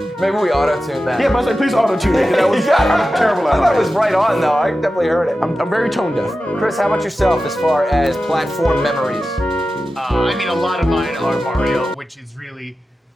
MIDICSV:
0, 0, Header, 1, 5, 480
1, 0, Start_track
1, 0, Tempo, 369686
1, 734, Time_signature, 2, 2, 24, 8
1, 6967, Tempo, 364078
1, 15640, End_track
2, 0, Start_track
2, 0, Title_t, "Cornet"
2, 0, Program_c, 0, 56
2, 0, Note_on_c, 0, 71, 75
2, 190, Note_on_c, 0, 70, 80
2, 210, Note_off_c, 0, 71, 0
2, 428, Note_on_c, 0, 68, 75
2, 448, Note_off_c, 0, 70, 0
2, 673, Note_on_c, 0, 71, 87
2, 693, Note_off_c, 0, 68, 0
2, 903, Note_on_c, 0, 70, 72
2, 923, Note_off_c, 0, 71, 0
2, 1160, Note_off_c, 0, 70, 0
2, 1168, Note_on_c, 0, 68, 72
2, 1623, Note_off_c, 0, 68, 0
2, 1631, Note_on_c, 0, 68, 88
2, 1755, Note_off_c, 0, 68, 0
2, 1843, Note_on_c, 0, 66, 72
2, 2344, Note_on_c, 0, 68, 76
2, 2363, Note_off_c, 0, 66, 0
2, 2608, Note_on_c, 0, 70, 85
2, 2628, Note_off_c, 0, 68, 0
2, 2873, Note_on_c, 0, 71, 75
2, 2892, Note_off_c, 0, 70, 0
2, 3329, Note_on_c, 0, 73, 81
2, 3348, Note_off_c, 0, 71, 0
2, 3595, Note_off_c, 0, 73, 0
2, 3617, Note_on_c, 0, 75, 96
2, 3842, Note_off_c, 0, 75, 0
2, 3855, Note_on_c, 0, 73, 81
2, 4085, Note_on_c, 0, 71, 77
2, 4104, Note_off_c, 0, 73, 0
2, 4213, Note_on_c, 0, 70, 71
2, 4232, Note_off_c, 0, 71, 0
2, 4450, Note_on_c, 0, 68, 69
2, 4469, Note_off_c, 0, 70, 0
2, 4517, Note_off_c, 0, 68, 0
2, 4525, Note_on_c, 0, 70, 83
2, 4664, Note_on_c, 0, 68, 66
2, 4684, Note_off_c, 0, 70, 0
2, 4737, Note_on_c, 0, 70, 87
2, 4757, Note_off_c, 0, 68, 0
2, 5047, Note_off_c, 0, 70, 0
2, 5555, Note_on_c, 0, 71, 91
2, 5813, Note_on_c, 0, 73, 75
2, 5832, Note_off_c, 0, 71, 0
2, 6052, Note_on_c, 0, 71, 65
2, 6072, Note_off_c, 0, 73, 0
2, 6256, Note_on_c, 0, 70, 73
2, 6275, Note_off_c, 0, 71, 0
2, 6499, Note_on_c, 0, 68, 83
2, 6519, Note_off_c, 0, 70, 0
2, 6601, Note_off_c, 0, 68, 0
2, 6609, Note_on_c, 0, 73, 56
2, 6728, Note_on_c, 0, 71, 78
2, 6748, Note_off_c, 0, 73, 0
2, 7209, Note_on_c, 0, 70, 79
2, 7229, Note_off_c, 0, 71, 0
2, 7445, Note_on_c, 0, 71, 102
2, 7464, Note_off_c, 0, 70, 0
2, 7688, Note_off_c, 0, 71, 0
2, 7714, Note_on_c, 0, 70, 74
2, 7958, Note_on_c, 0, 71, 80
2, 7978, Note_off_c, 0, 70, 0
2, 8179, Note_on_c, 0, 73, 70
2, 8199, Note_off_c, 0, 71, 0
2, 8227, Note_on_c, 0, 75, 75
2, 8247, Note_off_c, 0, 73, 0
2, 8354, Note_on_c, 0, 73, 87
2, 8373, Note_off_c, 0, 75, 0
2, 8426, Note_on_c, 0, 71, 67
2, 8446, Note_off_c, 0, 73, 0
2, 8525, Note_on_c, 0, 73, 72
2, 8544, Note_off_c, 0, 71, 0
2, 8628, Note_on_c, 0, 71, 76
2, 8648, Note_off_c, 0, 73, 0
2, 8714, Note_on_c, 0, 73, 73
2, 8734, Note_off_c, 0, 71, 0
2, 8843, Note_on_c, 0, 71, 93
2, 8862, Note_off_c, 0, 73, 0
2, 9150, Note_off_c, 0, 71, 0
2, 9368, Note_on_c, 0, 71, 102
2, 9608, Note_on_c, 0, 73, 87
2, 9628, Note_off_c, 0, 71, 0
2, 9846, Note_off_c, 0, 73, 0
2, 9854, Note_on_c, 0, 71, 94
2, 10120, Note_on_c, 0, 70, 81
2, 10140, Note_off_c, 0, 71, 0
2, 10343, Note_on_c, 0, 68, 92
2, 10363, Note_off_c, 0, 70, 0
2, 10564, Note_on_c, 0, 71, 74
2, 10584, Note_off_c, 0, 68, 0
2, 11021, Note_on_c, 0, 70, 86
2, 11041, Note_off_c, 0, 71, 0
2, 11252, Note_on_c, 0, 71, 103
2, 11272, Note_off_c, 0, 70, 0
2, 11505, Note_on_c, 0, 73, 82
2, 11525, Note_off_c, 0, 71, 0
2, 11788, Note_on_c, 0, 75, 94
2, 11808, Note_off_c, 0, 73, 0
2, 12035, Note_on_c, 0, 73, 90
2, 12055, Note_off_c, 0, 75, 0
2, 12270, Note_off_c, 0, 73, 0
2, 12278, Note_on_c, 0, 70, 99
2, 12940, Note_off_c, 0, 70, 0
2, 13243, Note_on_c, 0, 71, 93
2, 13476, Note_on_c, 0, 73, 74
2, 13495, Note_off_c, 0, 71, 0
2, 13710, Note_on_c, 0, 71, 84
2, 13730, Note_off_c, 0, 73, 0
2, 13942, Note_on_c, 0, 70, 74
2, 13962, Note_off_c, 0, 71, 0
2, 14179, Note_off_c, 0, 70, 0
2, 14196, Note_on_c, 0, 68, 93
2, 14470, Note_on_c, 0, 71, 85
2, 14490, Note_off_c, 0, 68, 0
2, 14510, Note_on_c, 0, 73, 67
2, 14530, Note_off_c, 0, 71, 0
2, 14637, Note_on_c, 0, 71, 90
2, 14657, Note_off_c, 0, 73, 0
2, 14955, Note_on_c, 0, 70, 78
2, 14975, Note_off_c, 0, 71, 0
2, 15161, Note_off_c, 0, 70, 0
2, 15185, Note_on_c, 0, 71, 93
2, 15421, Note_on_c, 0, 70, 81
2, 15441, Note_off_c, 0, 71, 0
2, 15640, Note_off_c, 0, 70, 0
2, 15640, End_track
3, 0, Start_track
3, 0, Title_t, "Alto saxophone"
3, 0, Program_c, 1, 65
3, 684, Note_on_c, 1, 68, 92
3, 906, Note_on_c, 1, 66, 80
3, 926, Note_off_c, 1, 68, 0
3, 1156, Note_off_c, 1, 66, 0
3, 1164, Note_on_c, 1, 64, 59
3, 1637, Note_off_c, 1, 64, 0
3, 1653, Note_on_c, 1, 61, 70
3, 1772, Note_off_c, 1, 61, 0
3, 1880, Note_on_c, 1, 61, 74
3, 2385, Note_on_c, 1, 64, 66
3, 2404, Note_off_c, 1, 61, 0
3, 2628, Note_on_c, 1, 66, 83
3, 2648, Note_off_c, 1, 64, 0
3, 2832, Note_off_c, 1, 66, 0
3, 2832, Note_on_c, 1, 66, 72
3, 3349, Note_on_c, 1, 70, 69
3, 3368, Note_off_c, 1, 66, 0
3, 3575, Note_off_c, 1, 70, 0
3, 3583, Note_on_c, 1, 71, 99
3, 3823, Note_off_c, 1, 71, 0
3, 3855, Note_on_c, 1, 70, 71
3, 4114, Note_on_c, 1, 68, 56
3, 4133, Note_off_c, 1, 70, 0
3, 4229, Note_on_c, 1, 66, 66
3, 4248, Note_off_c, 1, 68, 0
3, 4475, Note_on_c, 1, 64, 56
3, 4495, Note_off_c, 1, 66, 0
3, 4556, Note_off_c, 1, 64, 0
3, 4564, Note_on_c, 1, 66, 78
3, 4683, Note_on_c, 1, 64, 67
3, 4703, Note_off_c, 1, 66, 0
3, 4742, Note_on_c, 1, 66, 79
3, 4761, Note_off_c, 1, 64, 0
3, 5049, Note_off_c, 1, 66, 0
3, 5590, Note_on_c, 1, 54, 87
3, 5811, Note_on_c, 1, 58, 74
3, 5830, Note_off_c, 1, 54, 0
3, 6066, Note_on_c, 1, 54, 59
3, 6086, Note_off_c, 1, 58, 0
3, 6288, Note_off_c, 1, 54, 0
3, 6288, Note_on_c, 1, 54, 62
3, 6542, Note_on_c, 1, 52, 72
3, 6562, Note_off_c, 1, 54, 0
3, 6657, Note_off_c, 1, 52, 0
3, 6664, Note_on_c, 1, 58, 47
3, 6782, Note_on_c, 1, 56, 75
3, 6801, Note_off_c, 1, 58, 0
3, 7223, Note_on_c, 1, 54, 64
3, 7243, Note_off_c, 1, 56, 0
3, 7454, Note_on_c, 1, 56, 88
3, 7474, Note_off_c, 1, 54, 0
3, 7693, Note_off_c, 1, 56, 0
3, 7731, Note_on_c, 1, 54, 75
3, 7955, Note_on_c, 1, 56, 74
3, 7974, Note_off_c, 1, 54, 0
3, 8188, Note_on_c, 1, 58, 68
3, 8207, Note_off_c, 1, 56, 0
3, 8212, Note_on_c, 1, 59, 47
3, 8232, Note_off_c, 1, 58, 0
3, 8324, Note_on_c, 1, 58, 68
3, 8344, Note_off_c, 1, 59, 0
3, 8390, Note_on_c, 1, 56, 81
3, 8410, Note_off_c, 1, 58, 0
3, 8509, Note_on_c, 1, 58, 77
3, 8529, Note_off_c, 1, 56, 0
3, 8604, Note_on_c, 1, 56, 69
3, 8624, Note_off_c, 1, 58, 0
3, 8713, Note_on_c, 1, 58, 74
3, 8733, Note_off_c, 1, 56, 0
3, 8859, Note_on_c, 1, 56, 83
3, 8878, Note_off_c, 1, 58, 0
3, 9158, Note_off_c, 1, 56, 0
3, 9379, Note_on_c, 1, 54, 87
3, 9648, Note_on_c, 1, 58, 80
3, 9667, Note_off_c, 1, 54, 0
3, 9861, Note_off_c, 1, 58, 0
3, 9869, Note_on_c, 1, 54, 60
3, 10106, Note_off_c, 1, 54, 0
3, 10106, Note_on_c, 1, 54, 70
3, 10353, Note_on_c, 1, 52, 89
3, 10373, Note_off_c, 1, 54, 0
3, 10593, Note_on_c, 1, 56, 81
3, 10613, Note_off_c, 1, 52, 0
3, 11057, Note_on_c, 1, 54, 80
3, 11077, Note_off_c, 1, 56, 0
3, 11284, Note_on_c, 1, 56, 97
3, 11304, Note_off_c, 1, 54, 0
3, 11551, Note_on_c, 1, 58, 84
3, 11570, Note_off_c, 1, 56, 0
3, 11764, Note_on_c, 1, 56, 76
3, 11783, Note_off_c, 1, 58, 0
3, 12035, Note_on_c, 1, 58, 69
3, 12055, Note_off_c, 1, 56, 0
3, 12262, Note_off_c, 1, 58, 0
3, 12270, Note_on_c, 1, 54, 84
3, 12936, Note_off_c, 1, 54, 0
3, 13209, Note_on_c, 1, 54, 85
3, 13475, Note_on_c, 1, 58, 75
3, 13495, Note_off_c, 1, 54, 0
3, 13727, Note_on_c, 1, 54, 65
3, 13747, Note_off_c, 1, 58, 0
3, 13966, Note_off_c, 1, 54, 0
3, 13966, Note_on_c, 1, 54, 65
3, 14191, Note_off_c, 1, 54, 0
3, 14201, Note_on_c, 1, 52, 89
3, 14474, Note_on_c, 1, 56, 75
3, 14493, Note_off_c, 1, 52, 0
3, 14532, Note_on_c, 1, 58, 56
3, 14552, Note_off_c, 1, 56, 0
3, 14618, Note_on_c, 1, 56, 81
3, 14638, Note_off_c, 1, 58, 0
3, 14932, Note_on_c, 1, 54, 70
3, 14952, Note_off_c, 1, 56, 0
3, 15144, Note_off_c, 1, 54, 0
3, 15152, Note_on_c, 1, 56, 100
3, 15406, Note_on_c, 1, 54, 83
3, 15426, Note_off_c, 1, 56, 0
3, 15640, Note_off_c, 1, 54, 0
3, 15640, End_track
4, 0, Start_track
4, 0, Title_t, "Tuba"
4, 0, Program_c, 2, 58
4, 246, Note_on_c, 2, 42, 69
4, 380, Note_off_c, 2, 42, 0
4, 716, Note_on_c, 2, 40, 82
4, 854, Note_off_c, 2, 40, 0
4, 973, Note_on_c, 2, 39, 63
4, 1191, Note_off_c, 2, 39, 0
4, 1210, Note_on_c, 2, 40, 69
4, 1431, Note_off_c, 2, 40, 0
4, 1456, Note_on_c, 2, 42, 73
4, 1674, Note_off_c, 2, 42, 0
4, 1696, Note_on_c, 2, 42, 76
4, 1962, Note_off_c, 2, 42, 0
4, 2171, Note_on_c, 2, 37, 78
4, 2306, Note_off_c, 2, 37, 0
4, 2648, Note_on_c, 2, 42, 92
4, 2916, Note_off_c, 2, 42, 0
4, 3141, Note_on_c, 2, 43, 72
4, 3273, Note_off_c, 2, 43, 0
4, 3608, Note_on_c, 2, 44, 85
4, 3875, Note_off_c, 2, 44, 0
4, 4093, Note_on_c, 2, 41, 79
4, 4226, Note_off_c, 2, 41, 0
4, 4562, Note_on_c, 2, 42, 87
4, 4698, Note_off_c, 2, 42, 0
4, 4821, Note_on_c, 2, 30, 69
4, 5034, Note_off_c, 2, 30, 0
4, 5059, Note_on_c, 2, 32, 62
4, 5273, Note_off_c, 2, 32, 0
4, 5305, Note_on_c, 2, 34, 73
4, 5516, Note_off_c, 2, 34, 0
4, 5537, Note_on_c, 2, 35, 86
4, 5799, Note_off_c, 2, 35, 0
4, 6006, Note_on_c, 2, 39, 86
4, 6269, Note_off_c, 2, 39, 0
4, 6476, Note_on_c, 2, 40, 90
4, 6742, Note_off_c, 2, 40, 0
4, 6966, Note_on_c, 2, 35, 83
4, 7232, Note_off_c, 2, 35, 0
4, 7459, Note_on_c, 2, 37, 78
4, 7722, Note_off_c, 2, 37, 0
4, 7932, Note_on_c, 2, 34, 75
4, 8197, Note_off_c, 2, 34, 0
4, 8398, Note_on_c, 2, 32, 92
4, 8668, Note_off_c, 2, 32, 0
4, 8903, Note_on_c, 2, 39, 77
4, 9167, Note_off_c, 2, 39, 0
4, 9367, Note_on_c, 2, 35, 82
4, 9635, Note_off_c, 2, 35, 0
4, 9863, Note_on_c, 2, 42, 64
4, 10128, Note_off_c, 2, 42, 0
4, 10328, Note_on_c, 2, 40, 94
4, 10597, Note_off_c, 2, 40, 0
4, 10802, Note_on_c, 2, 38, 77
4, 11073, Note_off_c, 2, 38, 0
4, 11284, Note_on_c, 2, 37, 83
4, 11554, Note_off_c, 2, 37, 0
4, 11764, Note_on_c, 2, 32, 69
4, 12034, Note_off_c, 2, 32, 0
4, 12253, Note_on_c, 2, 42, 80
4, 12520, Note_off_c, 2, 42, 0
4, 12731, Note_on_c, 2, 37, 74
4, 12998, Note_off_c, 2, 37, 0
4, 13206, Note_on_c, 2, 35, 94
4, 13474, Note_off_c, 2, 35, 0
4, 13697, Note_on_c, 2, 42, 67
4, 13960, Note_off_c, 2, 42, 0
4, 14141, Note_on_c, 2, 40, 98
4, 14413, Note_off_c, 2, 40, 0
4, 14640, Note_on_c, 2, 35, 89
4, 14905, Note_off_c, 2, 35, 0
4, 15127, Note_on_c, 2, 37, 98
4, 15389, Note_off_c, 2, 37, 0
4, 15599, Note_on_c, 2, 32, 85
4, 15640, Note_off_c, 2, 32, 0
4, 15640, End_track
5, 0, Start_track
5, 0, Title_t, "Drums"
5, 215, Note_on_c, 9, 38, 23
5, 345, Note_off_c, 9, 38, 0
5, 475, Note_on_c, 9, 38, 23
5, 598, Note_off_c, 9, 38, 0
5, 598, Note_on_c, 9, 38, 20
5, 706, Note_on_c, 9, 36, 64
5, 728, Note_off_c, 9, 38, 0
5, 836, Note_off_c, 9, 36, 0
5, 846, Note_on_c, 9, 38, 18
5, 956, Note_off_c, 9, 38, 0
5, 956, Note_on_c, 9, 38, 21
5, 1086, Note_off_c, 9, 38, 0
5, 1211, Note_on_c, 9, 38, 22
5, 1341, Note_off_c, 9, 38, 0
5, 1449, Note_on_c, 9, 38, 24
5, 1570, Note_off_c, 9, 38, 0
5, 1570, Note_on_c, 9, 38, 19
5, 1677, Note_on_c, 9, 36, 84
5, 1700, Note_off_c, 9, 38, 0
5, 1806, Note_off_c, 9, 36, 0
5, 1811, Note_on_c, 9, 38, 21
5, 1918, Note_off_c, 9, 38, 0
5, 1918, Note_on_c, 9, 38, 27
5, 2048, Note_off_c, 9, 38, 0
5, 2169, Note_on_c, 9, 38, 28
5, 2298, Note_off_c, 9, 38, 0
5, 2407, Note_on_c, 9, 38, 29
5, 2537, Note_off_c, 9, 38, 0
5, 2545, Note_on_c, 9, 38, 23
5, 2648, Note_on_c, 9, 36, 93
5, 2675, Note_off_c, 9, 38, 0
5, 2778, Note_off_c, 9, 36, 0
5, 2784, Note_on_c, 9, 38, 28
5, 2885, Note_off_c, 9, 38, 0
5, 2885, Note_on_c, 9, 38, 31
5, 3014, Note_off_c, 9, 38, 0
5, 3129, Note_on_c, 9, 38, 26
5, 3259, Note_off_c, 9, 38, 0
5, 3381, Note_on_c, 9, 38, 30
5, 3510, Note_off_c, 9, 38, 0
5, 3513, Note_on_c, 9, 38, 25
5, 3620, Note_on_c, 9, 36, 89
5, 3643, Note_off_c, 9, 38, 0
5, 3750, Note_off_c, 9, 36, 0
5, 3757, Note_on_c, 9, 38, 21
5, 3871, Note_off_c, 9, 38, 0
5, 3871, Note_on_c, 9, 38, 26
5, 4001, Note_off_c, 9, 38, 0
5, 4102, Note_on_c, 9, 38, 28
5, 4232, Note_off_c, 9, 38, 0
5, 4341, Note_on_c, 9, 38, 31
5, 4471, Note_off_c, 9, 38, 0
5, 4484, Note_on_c, 9, 38, 22
5, 4577, Note_on_c, 9, 36, 76
5, 4614, Note_off_c, 9, 38, 0
5, 4707, Note_off_c, 9, 36, 0
5, 4728, Note_on_c, 9, 38, 25
5, 4840, Note_off_c, 9, 38, 0
5, 4840, Note_on_c, 9, 38, 29
5, 4961, Note_off_c, 9, 38, 0
5, 4961, Note_on_c, 9, 38, 30
5, 5062, Note_off_c, 9, 38, 0
5, 5062, Note_on_c, 9, 38, 28
5, 5192, Note_off_c, 9, 38, 0
5, 5199, Note_on_c, 9, 38, 30
5, 5308, Note_off_c, 9, 38, 0
5, 5308, Note_on_c, 9, 38, 33
5, 5433, Note_off_c, 9, 38, 0
5, 5433, Note_on_c, 9, 38, 23
5, 5563, Note_off_c, 9, 38, 0
5, 9379, Note_on_c, 9, 36, 85
5, 9507, Note_on_c, 9, 38, 22
5, 9511, Note_off_c, 9, 36, 0
5, 9620, Note_off_c, 9, 38, 0
5, 9620, Note_on_c, 9, 38, 26
5, 9746, Note_off_c, 9, 38, 0
5, 9746, Note_on_c, 9, 38, 29
5, 9867, Note_off_c, 9, 38, 0
5, 9867, Note_on_c, 9, 38, 23
5, 9997, Note_off_c, 9, 38, 0
5, 9997, Note_on_c, 9, 38, 26
5, 10129, Note_off_c, 9, 38, 0
5, 10339, Note_on_c, 9, 36, 97
5, 10471, Note_off_c, 9, 36, 0
5, 10478, Note_on_c, 9, 38, 22
5, 10573, Note_off_c, 9, 38, 0
5, 10573, Note_on_c, 9, 38, 26
5, 10705, Note_off_c, 9, 38, 0
5, 10716, Note_on_c, 9, 38, 26
5, 10822, Note_off_c, 9, 38, 0
5, 10822, Note_on_c, 9, 38, 29
5, 10954, Note_off_c, 9, 38, 0
5, 10957, Note_on_c, 9, 38, 25
5, 11073, Note_off_c, 9, 38, 0
5, 11073, Note_on_c, 9, 38, 32
5, 11205, Note_off_c, 9, 38, 0
5, 11300, Note_on_c, 9, 36, 90
5, 11432, Note_off_c, 9, 36, 0
5, 11434, Note_on_c, 9, 38, 23
5, 11553, Note_off_c, 9, 38, 0
5, 11553, Note_on_c, 9, 38, 28
5, 11682, Note_off_c, 9, 38, 0
5, 11682, Note_on_c, 9, 38, 27
5, 11800, Note_off_c, 9, 38, 0
5, 11800, Note_on_c, 9, 38, 29
5, 11927, Note_off_c, 9, 38, 0
5, 11927, Note_on_c, 9, 38, 23
5, 12041, Note_off_c, 9, 38, 0
5, 12041, Note_on_c, 9, 38, 27
5, 12173, Note_off_c, 9, 38, 0
5, 12258, Note_on_c, 9, 36, 83
5, 12390, Note_off_c, 9, 36, 0
5, 12404, Note_on_c, 9, 38, 23
5, 12512, Note_off_c, 9, 38, 0
5, 12512, Note_on_c, 9, 38, 25
5, 12643, Note_off_c, 9, 38, 0
5, 12644, Note_on_c, 9, 38, 25
5, 12757, Note_off_c, 9, 38, 0
5, 12757, Note_on_c, 9, 38, 26
5, 12871, Note_off_c, 9, 38, 0
5, 12871, Note_on_c, 9, 38, 25
5, 12998, Note_off_c, 9, 38, 0
5, 12998, Note_on_c, 9, 38, 27
5, 13111, Note_off_c, 9, 38, 0
5, 13111, Note_on_c, 9, 38, 22
5, 13215, Note_on_c, 9, 36, 86
5, 13243, Note_off_c, 9, 38, 0
5, 13347, Note_off_c, 9, 36, 0
5, 13477, Note_on_c, 9, 38, 28
5, 13591, Note_off_c, 9, 38, 0
5, 13591, Note_on_c, 9, 38, 30
5, 13714, Note_off_c, 9, 38, 0
5, 13714, Note_on_c, 9, 38, 30
5, 13835, Note_off_c, 9, 38, 0
5, 13835, Note_on_c, 9, 38, 29
5, 13952, Note_off_c, 9, 38, 0
5, 13952, Note_on_c, 9, 38, 29
5, 14083, Note_off_c, 9, 38, 0
5, 14167, Note_on_c, 9, 36, 102
5, 14298, Note_off_c, 9, 36, 0
5, 14330, Note_on_c, 9, 38, 25
5, 14418, Note_off_c, 9, 38, 0
5, 14418, Note_on_c, 9, 38, 31
5, 14549, Note_off_c, 9, 38, 0
5, 14556, Note_on_c, 9, 38, 32
5, 14672, Note_off_c, 9, 38, 0
5, 14672, Note_on_c, 9, 38, 33
5, 14797, Note_off_c, 9, 38, 0
5, 14797, Note_on_c, 9, 38, 31
5, 14899, Note_off_c, 9, 38, 0
5, 14899, Note_on_c, 9, 38, 32
5, 15031, Note_off_c, 9, 38, 0
5, 15119, Note_on_c, 9, 36, 90
5, 15250, Note_off_c, 9, 36, 0
5, 15250, Note_on_c, 9, 38, 23
5, 15357, Note_off_c, 9, 38, 0
5, 15357, Note_on_c, 9, 38, 30
5, 15481, Note_off_c, 9, 38, 0
5, 15481, Note_on_c, 9, 38, 28
5, 15597, Note_off_c, 9, 38, 0
5, 15597, Note_on_c, 9, 38, 29
5, 15640, Note_off_c, 9, 38, 0
5, 15640, End_track
0, 0, End_of_file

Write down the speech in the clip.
Maybe we auto-tuned that. Yeah, but I was like, please auto tune it, because that was I'm terrible at thought it was right on though. I definitely heard it. I'm, I'm very tone deaf. Chris, how about yourself as far as platform memories? Uh, I mean, a lot of mine are Mario, which is really,